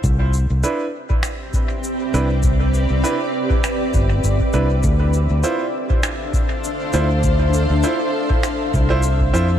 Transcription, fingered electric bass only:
X:1
M:4/4
L:1/16
Q:"Swing 16ths" 1/4=100
K:C
V:1 name="Fingered electric bass" clef=bass
C,,3 C,, z8 z2 C,,2- | C,,3 C,, z6 G,,,2 G,,, z C,,2 | D,,3 D,, z8 z2 D,,2- | D,,3 D,, z6 C,,4 F,,2 |]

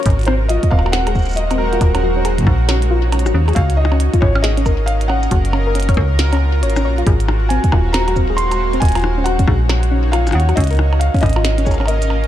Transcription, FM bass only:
X:1
M:4/4
L:1/16
Q:"Swing 16ths" 1/4=137
K:Abmix
V:1 name="FM bass" clef=bass
A,,,4- A,,, z E,,,8- E,,,2 | E,,,6 B,,,6- B,,, A,,, E,,2 | D,,4- D,, z A,,,8- A,,,2 | G,,,6 D,,6 A,,,2 B,,,2 |
A,,,4- A,,, z E,,,8- E,,,2 | E,,,6 B,,,6- B,,, A,,, E,,2 | D,,4- D,, z A,,,8- A,,,2 |]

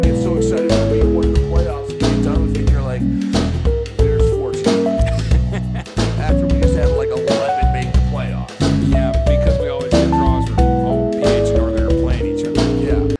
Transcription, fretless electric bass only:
X:1
M:4/4
L:1/16
Q:"Swing 16ths" 1/4=91
K:C#phr
V:1 name="Fretless electric bass" clef=bass
B,,,3 z G,,,2 z2 C,,2 z2 ^A,,,2 G,,,2 | B,,,3 z E,,,2 z2 A,,,2 z4 A,,,2 | B,,,3 z A,,,2 z2 D,,2 z4 B,,,2 | B,,,3 z F,,,2 z2 B,,,2 z2 D,,2 A,,,2 |
B,,,3 z G,,,2 z2 C,,2 z2 ^A,,,2 G,,,2 |]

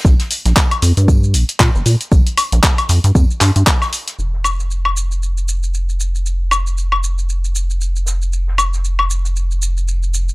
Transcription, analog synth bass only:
X:1
M:4/4
L:1/16
Q:"Swing 16ths" 1/4=116
K:Cphr
V:1 name="Analog synth bass" clef=bass
B,,, z2 B,,, z2 F,, G,,3 B,,, z B,, G,,, B,, z | B,,, z2 B,,, z2 F,, G,, F,, z G,, G,, z4 | F,,,16- | F,,,16- |
F,,,16 |]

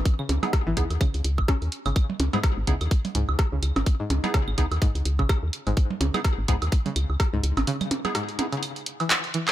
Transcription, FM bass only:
X:1
M:4/4
L:1/16
Q:"Swing 16ths" 1/4=126
K:C#m
V:1 name="FM bass" clef=bass
z2 C,, z2 G,,, C,, D,, z C,, C,, G,,, z D,, z G,,, | z2 C,, z2 G,,, C,, D,, z2 C,, C,, z C,, C,, G,,, | z2 C,, z2 G,,, C,, D,, z C,, C,, G,,, z D,, z G,,, | z2 C,, z2 G,,, C,, D,, z2 C,, C,, z C,, C,, G,,, |
z16 |]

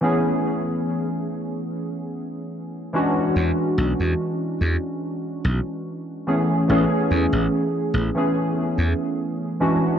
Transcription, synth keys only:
X:1
M:4/4
L:1/16
Q:1/4=72
K:A
V:1 name="Synth keys"
[E,A,B,CG]12- [E,A,B,CG]2 [E,G,CDF]2- | [E,G,CDF]12- [E,G,CDF]2 [E,A,B,CG]2 | [E,A,B,CG]6- [E,A,B,CG] [E,A,B,CG]6- [E,A,B,CG] [E,G,CDF]2 |]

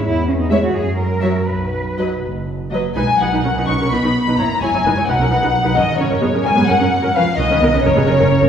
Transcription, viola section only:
X:1
M:6/8
L:1/16
Q:3/8=86
K:B
V:1 name="Viola section"
z4 G, z4 z F, z | z4 F, z4 z F, z | [DB] z [DB] [DB] [CA] [DB] [DB] [CA] [DB] [DB] z [DB] | [Ec] z [Ec] [Ec] [DB] [Ec] [DB] [CA] [DB] [DB] z [DB] |
[CA] z [CA] [CA] [B,G] [CA] [CA] [B,G] [CA] [CA] z [CA] | [CB] z [CB] [CB] [B,A] [CB] [CA] [B,G] [CA] [CA] z [CA] |]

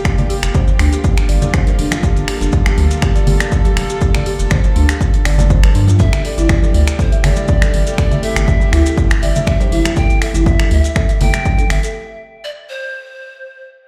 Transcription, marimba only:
X:1
M:4/4
L:1/16
Q:"Swing 16ths" 1/4=121
K:Aphr
V:1 name="Marimba"
G d G z c z D G z2 d d c B D z | G z G D z G z2 G d G d z G z G | G d G z c z D G z2 d d c B D F | A z A E z A z2 A e A e z A z A |
A e A z d z E A z2 e e d c E z | A z A E z A z2 A e A e z A z A | z16 |]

